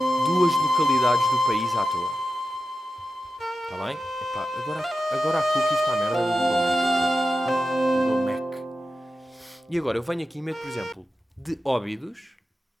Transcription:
Already playing: C3 C6
3.40 A#4
3.87 C5
4.78 D#5
4.84 F5
4.91 D#5
6.13 F3 F5
6.38 C4
6.59 F4
6.83 G4
7.03 C5
7.45 C3 C5
10.52 A#4

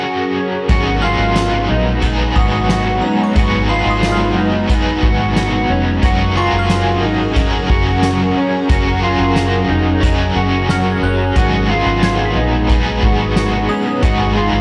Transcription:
Already playing: F#3 C#4 F#4 G#4 A#4 D#6
0.03 F#4
0.36 C#4
0.69 G#1 G#2 F#3 G#3 B3 D#4 F#4 G#4 B4, kick, closed hi-hat
1.02 F#3 B3 D#4 F4 G#4 F6
1.19 G#1
1.36 snare, closed hi-hat, tambourine
1.69 A#1 D#4
2.00 F#3 B3, kick, closed hi-hat
2.05 D#4 G#4
2.36 G#1 F#4 D#6, kick
2.69 F#4, snare, closed hi-hat, tambourine
3.01 C#4 A#5
3.23 C#6
3.35 G#1 G#2 F#3 G#3 B3 D#4 F#4 G#4, kick, closed hi-hat
3.69 F#3 B3 D#4 F4 G#4 B5
3.86 G#1
3.90 D#6
4.03 snare, closed hi-hat, tambourine
4.12 F6
4.36 F#1 D#4
4.67 F#3 B3, kick, closed hi-hat
4.72 D#4 G#4
5.02 G#1 F#4, kick
5.36 F#4, snare, closed hi-hat, tambourine
5.70 F1 C#4
6.02 F#1 F#3 C#4 F#4 G#4 A#4, kick, closed hi-hat
6.35 F4 F#4 G#4 A#4 C#6
6.53 F#1
6.59 F6
6.70 snare, closed hi-hat, tambourine
7.03 G#1 D#4
7.34 C#4 F#4, kick, closed hi-hat
7.39 G#4 A#4
7.69 F#1 F#4, kick
8.03 F#4, snare, closed hi-hat, tambourine
8.37 C#4
8.68 F#1 F#3 C#4 F#4 G#4 A#4, kick, closed hi-hat
9.02 F4 F#4 G#4 A#4
9.19 F#1
9.36 snare, closed hi-hat, tambourine
9.69 F1 D#4
10.01 C#4 F#4, kick, closed hi-hat
10.06 G#4 A#4
10.36 F#1 F#4
10.69 F#4 F6, snare, closed hi-hat, tambourine
10.92 G#6
11.03 F#1 C#4 F#6
11.24 A#6
11.36 G#1 G#2 F#3 G#3 B3 D#4 F#4 G#4 B4, kick, closed hi-hat
11.69 F#3 B3 D#4 F4 G#4
11.86 G#1
12.03 G#6, snare, closed hi-hat, tambourine
12.25 B6
12.36 A#1 D#4
12.67 F#3 B3, kick, closed hi-hat
12.72 D#4 G#4
13.03 G#1 F#4, kick
13.36 F#4, snare, closed hi-hat, tambourine
13.69 C#4 D#6
14.02 G#1 G#2 F#3 G#3 B3 D#4 F#4 G#4, kick, closed hi-hat
14.36 F#3 B3 D#4 F4 G#4
14.52 G#1

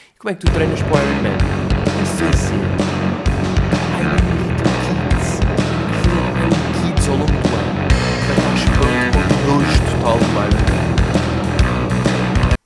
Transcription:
0.47 F#1, kick, open hi-hat
0.79 F#1
0.93 C#2, snare, open hi-hat
1.23 F#1
1.40 F#1, kick, open hi-hat
1.70 F#1, kick
1.85 F#1, snare, open hi-hat
2.18 E2
2.32 F#1, kick, open hi-hat
2.62 F#1
2.78 F#1, snare, open hi-hat
3.26 F#1, kick, open hi-hat
3.42 snare
3.57 F#1, kick
3.70 E1, snare, open hi-hat
4.00 D2
4.18 E1, kick, open hi-hat
4.49 E1
4.64 B1, snare, open hi-hat
4.94 E1
5.11 E1, kick, open hi-hat
5.41 E1, kick
5.57 E1, snare, open hi-hat
5.87 A1
6.04 B1, kick, open hi-hat
6.35 B1
6.50 E1, snare, open hi-hat
6.97 F#1, kick, open hi-hat
7.27 F#1, kick
7.44 E1, snare, open hi-hat
7.75 F#1
7.90 B1, kick, crash
8.21 B1, open hi-hat
8.36 B1, snare, open hi-hat
8.67 B1, kick, open hi-hat
8.75 kick
8.82 B2, kick, open hi-hat
9.13 F#2, kick, open hi-hat
9.29 B1, snare, open hi-hat
9.60 D#2, open hi-hat
9.74 E1, kick, open hi-hat
10.05 E1, open hi-hat
10.21 E1, snare, open hi-hat
10.51 E1, kick, open hi-hat
10.59 kick
10.67 E1, kick, open hi-hat
10.97 E1, kick, open hi-hat
11.14 E1, snare, open hi-hat
11.44 E1, open hi-hat
11.59 B1, kick, open hi-hat
11.90 B1, open hi-hat
12.05 B1, snare, open hi-hat
12.35 B1, kick, open hi-hat
12.43 kick
12.51 B2, kick, open hi-hat

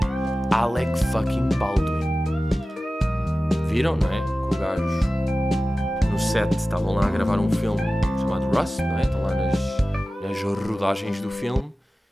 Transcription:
0.01 C2 C3 E3 G3 C4 E4 C5 G5, kick, closed hi-hat
0.25 G3 C4 E4 C5, closed hi-hat
0.49 G3 C4 E4 C5, snare, closed hi-hat
0.75 E2 G3 C4 E4 C5, closed hi-hat
0.79 E5
1.00 C2 C3 E3 G3 C4 E4 C5 G5, kick, closed hi-hat
1.26 E5, closed hi-hat
1.51 G3 C4 E4 C5 D5, snare, closed hi-hat
1.76 D#2 D#3 G3 D#4 G4 A#4 D#5, kick, closed hi-hat
2.01 G5, closed hi-hat
2.26 D#4 G4 A#4 F5, closed hi-hat
2.49 G3 D#4 G4 A#4, kick, snare, closed hi-hat
2.76 D#4 G4 A#4 D#5, closed hi-hat
3.00 A#1 D#3 G3 D#4 G4 A#4, kick, closed hi-hat
3.26 D#2, closed hi-hat
3.50 G3 D#4 G4 A#4, snare, closed hi-hat
3.76 D#4 G4 A#4, closed hi-hat
4.01 C2 C3 E3 G3 C4 E4 C5, kick, closed hi-hat
4.26 G3 C4 E4 C5, closed hi-hat
4.50 G3 C4 E4 C5 E5, snare, closed hi-hat
4.76 E2 G3 C4 E4 C5 D5, closed hi-hat
5.00 C2 C3 E3 G3 C4 E4 C5 E5, kick, closed hi-hat
5.27 G5, closed hi-hat
5.50 G3 C4 E4 C5, snare, closed hi-hat
5.77 G5, closed hi-hat
6.02 A1 A2 E3 A3 C4 E4 C5 A5, kick, closed hi-hat
6.27 A3 C4 E4 C5, closed hi-hat
6.51 A3 C4 E4 C5, snare, closed hi-hat
6.77 A3 C4 E4 C5, closed hi-hat
7.02 E2 A2 E3 A3 C4 E4 C5, kick, closed hi-hat
7.27 A1, closed hi-hat
7.52 A3 C4 E4 C5, snare, closed hi-hat
7.77 A5, closed hi-hat
8.03 C2 C3 E3 G3 C4 E4 C5, kick, closed hi-hat
8.27 G3 C4 E4 C5, closed hi-hat
8.53 G3 C4 E4 C5, snare, closed hi-hat
8.78 E2 G3 C4 E4 C5 G5, closed hi-hat
9.03 C2 C3 E3 G3 C4 E4 C5 E5, kick, closed hi-hat
9.29 G5, closed hi-hat
9.53 G3 C4 E4 C5 E5, snare, closed hi-hat
9.79 G1 G3 D4 G4 B4, kick, closed hi-hat
9.94 D5
10.06 B4
10.29 D4 G4 B4
10.54 G3 D4 G4 B4
10.81 D4 G4 B4
11.05 G3 D4 G4 B4
11.56 G3 D4 G4, kick

